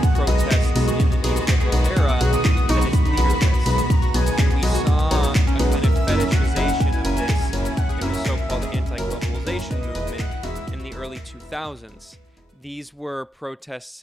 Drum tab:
RD |x-x-x-x-x-x-x-x-|x-x-x-x-x-x-x-x-|x-x-x-x-x-x-x-x-|x-x-x-x-x-x-x-x-|
HH |xxoxxxoxxxoxxxox|xxoxxxoxxxoxxxox|xxoxxxoxxxoxxxox|xxoxxxoxxxoxxxox|
SH |xx-xxx-xxx-xxx-x|xx-xxx-xxx-xxx-x|xx-xxx-xxx-xxx-x|xx-xxx-xxx-xxx-x|
CP |----x-------x---|----x-------x---|----x-------x---|----x-------x---|
BD |o---o---o---o---|o---o---o---o---|o---o---o---o---|o---o---o---o---|

RD |x-x-x-x-x-x-x-x-|x-x-x-x-x-x-x-x-|x-x-x-x-x-x-x-x-|
HH |xxoxxxoxxxoxxxox|xxoxxxoxxxoxxxox|xxoxxxoxxxoxxxox|
SH |xx-xxx-xxx-xxx-x|xx-xxx-xxx-xxx-x|xx-xxx-xxx-xxx-x|
CP |----x-------x---|----x-------x---|-x--x-------x---|
BD |o---o---o---o---|o---o---o---o---|o---o---o---o---|